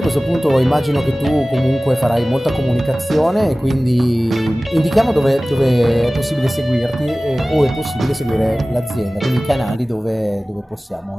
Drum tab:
SD |----------------|----o-------o---|----------------|----o-------o---|
T2 |--o-----o----o--|--o-----o----o-o|--o-----o----o--|--o-----o----o-o|
FT |o--o--o---o--o--|o--o--o---o--o--|o--o--o---o--o--|o--o--o---o--o--|
BD |o-------o-------|o-o-----o-----o-|o-------o-------|o-o-----o-----o-|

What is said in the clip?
A questo punto immagino che tu comunque farai molta comunicazione e quindi indichiamo dove, dove è possibile seguirti e, o è possibile seguire l'azienda, quindi i canali dove, dove possiamo